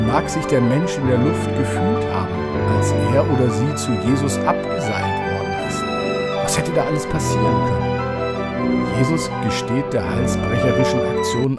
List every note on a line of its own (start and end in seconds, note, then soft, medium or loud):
0.00 0.11 D2 medium
0.00 0.98 D3 medium
0.00 1.03 D3 medium
0.00 0.82 G3 medium
0.00 0.98 G3 medium
0.00 0.98 D4 medium
0.00 4.03 D4 medium
0.00 0.05 G4 medium
0.00 0.97 G4 medium
0.00 0.98 G4 medium
0.00 0.24 D5 medium
0.00 0.25 D5 medium
0.00 1.03 D5 medium
0.00 0.24 G5 medium
0.00 0.24 D6 medium
0.00 0.44 D6 medium
0.05 0.25 B3 medium
0.05 0.36 G4 medium
0.24 0.43 G3 medium
0.24 0.65 C5 medium
0.24 0.63 C5 medium
0.24 0.55 G5 medium
0.24 0.63 C6 loud
0.44 0.63 B3 medium
0.44 0.74 D6 medium
0.62 0.82 D4 medium
0.62 0.94 G4 medium
0.62 1.01 B4 medium
0.62 1.03 B4 medium
0.62 1.01 B5 medium
0.82 1.01 G3 medium
0.82 1.01 B3 medium
1.00 1.63 G1 medium
1.00 1.64 G1 medium
1.00 1.63 G2 medium
1.00 2.49 G2 medium
1.00 1.72 D3 medium
1.00 1.74 A3 medium
1.00 4.03 A3 medium
1.00 1.19 A3 medium
1.00 1.74 D4 medium
1.00 1.74 F#4 medium
1.00 4.08 F#4 medium
1.00 1.74 A4 medium
1.00 1.50 A4 medium
1.00 1.74 A5 loud
1.20 1.51 A3 medium
1.20 1.38 D4 medium
1.39 1.57 A3 medium
1.39 1.69 D5 medium
1.57 1.76 D4 medium
1.57 1.87 A4 medium
1.74 3.25 D3 medium
1.74 1.94 A3 medium
1.74 3.26 A3 medium
1.74 3.27 D4 medium
1.74 3.27 F#4 medium
1.74 2.32 A4 medium
1.74 2.35 A4 medium
1.74 2.06 F#5 medium
1.74 2.31 A5 medium
1.92 2.12 D4 medium
1.92 2.25 D6 medium
2.12 2.32 A3 medium
2.12 2.45 A4 medium
2.31 2.51 D4 medium
2.31 2.63 F#4 medium
2.31 2.52 C5 medium
2.31 2.56 C5 medium
2.31 2.53 C6 medium
2.49 3.17 G1 medium
2.49 3.17 G2 medium
2.49 2.68 A3 medium
2.49 3.28 B4 medium
2.53 4.03 G2 medium
2.53 3.32 B4 medium
2.53 3.30 B5 loud
2.72 3.03 A3 medium
2.72 2.91 D4 medium
2.90 3.09 A3 medium
2.90 3.22 D5 medium
3.08 3.28 D4 medium
3.08 3.41 A4 medium
3.28 3.48 A3 medium
3.28 4.06 A3 medium
3.28 3.88 D4 medium
3.28 3.88 F#4 medium
3.28 3.68 A4 medium
3.28 3.71 A4 medium
3.28 3.60 F#5 medium
3.28 3.68 A5 medium
3.33 4.06 D3 medium
3.48 3.67 D4 medium
3.48 3.80 D6 medium
3.68 3.88 A3 medium
3.68 3.99 A4 medium
3.68 4.06 E5 medium
3.68 4.04 E5 medium
3.68 4.07 E6 medium
3.87 4.07 D4 medium
3.87 4.07 F#4 medium
4.04 4.71 G1 medium
4.04 5.55 G2 medium
4.04 4.71 G2 medium
4.04 6.20 D3 medium
4.04 10.05 G3 medium
4.04 4.25 G3 medium
4.04 6.33 B3 medium
4.04 10.01 B3 medium
4.04 6.29 G4 medium
4.04 10.02 G4 medium
4.04 4.66 D5 medium
4.04 4.65 D5 medium
4.04 4.28 D6 medium
4.09 6.20 G3 medium
4.27 4.57 B3 medium
4.27 4.45 B3 medium
4.27 4.37 E6 medium
4.36 4.46 D6 medium
4.46 4.65 D4 medium
4.46 4.76 D5 medium
4.46 4.55 C6 medium
4.54 4.63 D6 medium
4.62 4.95 B4 medium
4.62 4.84 E5 medium
4.62 4.82 E6 medium
4.66 4.84 B3 medium
4.82 5.03 G3 medium
4.82 5.04 F#5 medium
4.82 5.02 F#5 loud
4.82 5.14 G5 medium
4.82 5.02 F#6 loud
5.02 5.23 B3 medium
5.02 5.23 A5 medium
5.02 5.21 A5 medium
5.02 5.33 D6 medium
5.02 5.21 A6 medium
5.21 5.42 D4 medium
5.21 5.52 B4 medium
5.21 5.59 G5 medium
5.21 5.60 G5 medium
5.21 5.59 G6 loud
5.40 5.61 B3 medium
5.40 5.70 G4 medium
5.57 6.22 D2 medium
5.57 6.23 D2 medium
5.57 5.89 D3 medium
5.57 6.08 E5 medium
5.57 6.34 E5 medium
5.57 6.33 E6 loud
5.63 5.79 G3 medium
5.80 6.09 B3 medium
5.80 5.99 B3 medium
5.98 6.18 D4 medium
5.98 6.27 D5 medium
6.15 6.45 B4 medium
6.20 6.36 B3 medium
6.33 7.08 G3 medium
6.33 6.52 D5 medium
6.33 6.65 G5 medium
6.33 6.52 D6 loud
6.38 7.09 D3 medium
6.38 6.55 G3 medium
6.51 6.71 B4 medium
6.51 6.75 B4 medium
6.51 6.70 B5 medium
6.51 6.83 D6 medium
6.55 6.73 B3 medium
6.70 7.01 B4 medium
6.70 7.08 C5 medium
6.70 7.12 C5 medium
6.70 7.08 C6 medium
6.75 6.92 D4 medium
6.91 7.10 B3 medium
6.91 7.09 G4 medium
7.07 7.69 E1 medium
7.07 7.70 E1 medium
7.07 7.69 E2 medium
7.07 8.52 E2 medium
7.07 7.79 E3 medium
7.07 7.80 G3 medium
7.07 7.79 B3 medium
7.07 7.78 G4 medium
7.07 7.65 B4 medium
7.07 7.82 B4 medium
7.07 7.79 B5 loud
7.11 7.27 G3 medium
7.26 7.55 B3 medium
7.26 7.46 B3 medium
7.44 7.64 E4 medium
7.44 7.73 E5 medium
7.62 7.81 B3 medium
7.62 7.92 B4 medium
7.79 9.27 E3 medium
7.79 7.99 G3 medium
7.79 9.28 G3 medium
7.79 9.26 G4 medium
7.79 7.99 B4 medium
7.79 8.10 G5 medium
7.79 7.99 B5 loud
7.83 8.03 B4 medium
7.98 8.17 B3 medium
7.98 8.17 C5 medium
7.98 8.22 C5 medium
7.98 8.17 C6 medium
7.98 8.28 E6 medium
8.17 8.36 E4 medium
8.17 8.48 B4 medium
8.17 8.36 E5 medium
8.17 8.40 E5 medium
8.17 8.36 E6 medium
8.36 8.55 B3 medium
8.36 8.67 G4 medium
8.36 8.55 D5 medium
8.36 8.60 D5 medium
8.36 8.55 D6 medium
8.55 9.18 B1 medium
8.55 9.19 B1 medium
8.55 8.85 B2 medium
8.55 9.18 B2 medium
8.55 8.72 G3 medium
8.55 9.31 C5 medium
8.55 9.29 C6 loud
8.59 9.32 C5 medium
8.74 9.04 B3 medium
8.74 8.93 B3 medium
8.93 9.13 E4 medium
8.93 9.23 E5 medium
9.11 9.31 B3 medium
9.11 9.41 B4 medium
9.30 10.04 E3 medium
9.30 10.04 G3 medium
9.30 9.50 G3 medium
9.30 9.88 B3 medium
9.30 9.88 G4 medium
9.30 9.68 B4 medium
9.30 9.61 G5 medium
9.30 9.68 B5 medium
9.34 9.69 B4 medium
9.48 9.69 B3 medium
9.48 9.79 E6 medium
9.68 9.87 E4 medium
9.68 9.98 B4 medium
9.87 10.06 B3 medium
9.87 10.05 G4 medium
10.05 10.67 F#1 medium
10.05 11.44 F#2 medium
10.05 10.67 F#2 medium
10.05 11.44 F#3 medium
10.05 11.44 A3 medium
10.05 10.23 A3 medium
10.05 11.44 A3 medium
10.05 11.44 F#4 medium
10.05 11.44 A4 medium
10.05 11.12 D5 medium
10.05 11.13 D5 medium
10.09 11.13 D6 loud
10.24 10.53 A3 medium
10.24 10.42 D4 medium
10.42 10.61 A3 medium
10.42 10.72 D5 medium
10.61 10.80 D4 medium
10.61 10.90 A4 medium
10.79 10.98 A3 medium
10.79 11.08 A5 medium
10.97 11.15 D4 medium
10.97 11.26 D6 medium
11.14 11.34 A3 medium
11.14 11.44 A4 medium
11.14 11.44 B5 medium
11.14 11.44 B6 loud
11.32 11.44 A3 medium
11.32 11.44 D4 medium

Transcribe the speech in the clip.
mag sich der Mensch in der Luft gefühlt haben, als er oder sie zu Jesus abgeseilt worden ist? Was hätte da alles passieren können? Jesus gesteht der halsbrecherischen Aktion